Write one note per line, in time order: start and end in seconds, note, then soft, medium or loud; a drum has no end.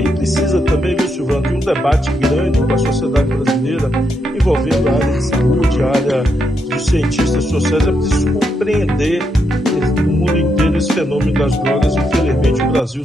0.00 0.28 A3 medium
0.00 0.28 F#4 medium
0.00 0.28 G4 medium
0.00 0.28 D5 medium
0.05 0.16 E2 medium
0.05 0.16 D4 medium
0.05 closed hi-hat medium
0.21 0.37 D#2 medium
0.36 0.58 D2 loud
0.36 1.42 C4 medium
0.36 0.47 D4 medium
0.36 1.42 E4 medium
0.36 1.42 G4 medium
0.36 1.42 D5 medium
0.36 closed hi-hat medium
0.68 0.89 D2 medium
0.68 0.78 E4 medium
0.68 kick medium
0.68 closed hi-hat medium
0.83 muted clean electric guitar stroke soft
0.99 1.09 D4 medium
0.99 snare loud
0.99 closed hi-hat loud
1.29 1.62 B1 loud
1.29 muted clean electric guitar stroke soft
1.29 closed hi-hat medium
1.45 1.55 D4 medium
1.62 closed hi-hat medium
1.76 1.86 E4 medium
1.92 2.14 C2 medium
1.92 muted clean electric guitar stroke soft
1.92 kick medium
1.92 closed hi-hat medium
2.07 2.17 D4 medium
2.07 snare soft
2.22 2.56 D2 medium
2.22 2.53 C4 medium
2.22 2.54 E4 medium
2.22 2.33 E4 medium
2.22 2.54 G4 medium
2.22 2.54 D5 medium
2.22 snare medium
2.22 closed hi-hat medium
2.39 muted clean electric guitar stroke soft
2.54 2.97 A1 medium
2.54 3.59 A3 medium
2.54 3.59 C4 medium
2.54 3.59 G4 medium
2.54 2.61 A#4 medium
2.54 kick medium
2.54 closed hi-hat medium
2.61 3.63 B4 loud
2.70 2.80 C4 medium
2.85 2.95 C4 medium
2.85 closed hi-hat medium
3.16 3.37 A1 medium
3.16 3.26 D4 medium
3.16 kick medium
3.16 closed hi-hat medium
3.31 muted clean electric guitar stroke soft
3.47 3.57 C4 medium
3.47 snare loud
3.47 closed hi-hat medium
3.78 4.10 A1 loud
3.78 muted clean electric guitar stroke soft
3.78 closed hi-hat medium
3.94 4.04 C4 medium
4.10 closed hi-hat medium
4.25 4.35 D4 medium
4.40 4.61 B1 medium
4.40 muted clean electric guitar stroke soft
4.40 kick medium
4.40 closed hi-hat medium
4.55 4.65 C4 medium
4.70 4.82 F#1 medium
4.70 5.23 A#3 medium
4.70 5.23 E4 medium
4.70 5.23 F#4 medium
4.70 5.24 C#5 medium
4.70 muted clean electric guitar stroke soft
4.70 snare medium
4.70 closed hi-hat medium
4.87 4.97 A#1 medium
4.87 4.96 C4 medium
5.01 5.17 C#2 medium
5.01 5.11 C#4 medium
5.01 closed hi-hat medium
5.17 5.28 C2 medium
5.31 5.54 B1 loud
5.31 6.37 A3 medium
5.31 6.37 D4 medium
5.31 5.43 D4 medium
5.31 6.37 F#4 medium
5.31 6.38 B4 loud
5.31 closed hi-hat medium
5.64 5.85 B1 medium
5.64 5.74 E4 medium
5.64 kick medium
5.64 closed hi-hat medium
5.80 muted clean electric guitar stroke soft
5.94 6.05 D4 medium
5.94 snare loud
5.94 closed hi-hat loud
6.25 6.58 G1 medium
6.25 muted clean electric guitar stroke soft
6.25 kick medium
6.25 closed hi-hat medium
6.41 6.51 D4 medium
6.57 closed hi-hat medium
6.72 6.82 E4 medium
6.87 7.09 A1 medium
6.87 muted clean electric guitar stroke soft
6.87 kick medium
6.87 closed hi-hat medium
7.03 7.13 D4 medium
7.03 snare soft
7.18 7.40 B1 medium
7.18 7.71 A3 medium
7.18 7.71 D4 medium
7.18 7.29 E4 medium
7.18 7.71 F#4 medium
7.18 7.71 B4 medium
7.18 snare medium
7.18 closed hi-hat medium
7.35 muted clean electric guitar stroke soft
7.49 7.71 F2 medium
7.49 open hi-hat medium
7.65 7.75 D4 medium
7.80 8.01 E1 medium
7.80 8.85 G3 medium
7.80 7.90 B3 medium
7.80 8.85 D4 medium
7.80 8.85 F#4 medium
7.80 8.86 A4 medium
7.80 kick loud
7.80 closed hi-hat medium
8.11 8.32 E1 medium
8.11 8.22 D4 medium
8.11 kick medium
8.11 closed hi-hat medium
8.27 muted clean electric guitar stroke soft
8.41 8.52 B3 medium
8.41 snare loud
8.41 closed hi-hat loud
8.73 9.05 G1 medium
8.73 muted clean electric guitar stroke soft
8.73 closed hi-hat medium
8.89 8.99 B3 medium
9.04 closed hi-hat medium
9.20 9.30 D4 medium
9.20 snare soft
9.35 9.56 A1 loud
9.35 muted clean electric guitar stroke soft
9.35 kick medium
9.35 closed hi-hat medium
9.51 9.61 B3 medium
9.51 snare soft
9.65 10.18 G3 medium
9.65 10.18 D4 medium
9.65 10.18 F#4 medium
9.65 10.19 A4 medium
9.65 muted clean electric guitar stroke soft
9.65 snare loud
9.65 closed hi-hat medium
9.82 9.92 B1 medium
9.82 9.92 B3 medium
9.96 10.08 E2 medium
9.96 10.07 D4 medium
9.96 closed hi-hat medium
10.13 10.28 D#2 medium
10.27 10.49 D2 loud
10.27 11.32 G3 medium
10.27 11.32 D4 medium
10.27 10.38 D4 medium
10.27 11.33 E4 medium
10.27 11.33 C5 loud
10.27 closed hi-hat medium
10.58 10.80 D2 medium
10.58 10.69 E4 medium
10.58 kick medium
10.58 closed hi-hat medium
10.75 muted clean electric guitar stroke soft
10.89 11.00 D4 medium
10.89 snare loud
10.89 closed hi-hat loud
11.21 11.53 B1 medium
11.21 muted clean electric guitar stroke soft
11.21 closed hi-hat medium
11.36 11.46 D4 medium
11.51 11.67 A4 medium
11.51 11.66 F#5 medium
11.51 closed hi-hat medium
11.66 11.77 E4 medium
11.66 11.82 G4 medium
11.66 11.81 E5 medium
11.82 12.04 C2 medium
11.82 12.12 F#4 medium
11.82 12.11 D5 medium
11.82 muted clean electric guitar stroke soft
11.82 kick loud
11.82 closed hi-hat medium
11.97 12.08 D4 medium
11.97 snare soft
12.13 12.45 D2 loud
12.13 12.23 E4 medium
12.13 12.29 E4 medium
12.13 12.28 C5 medium
12.13 snare loud
12.13 closed hi-hat medium
12.28 12.43 C4 medium
12.28 12.58 A4 medium
12.28 muted clean electric guitar stroke soft
12.44 12.80 A1 medium
12.44 12.80 A3 medium
12.44 12.80 C4 medium
12.44 12.80 G4 medium
12.44 12.80 B4 medium
12.44 kick loud
12.44 closed hi-hat medium
12.60 12.70 C4 medium
12.75 12.80 C4 medium
12.75 closed hi-hat medium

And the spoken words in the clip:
e precisa também, viu, Silvano, de um debate grande com a sociedade brasileira envolvendo a área de saúde, a área dos cientistas sociais. É preciso compreender no mundo inteiro esse fenômeno das drogas. Infelizmente, o Brasil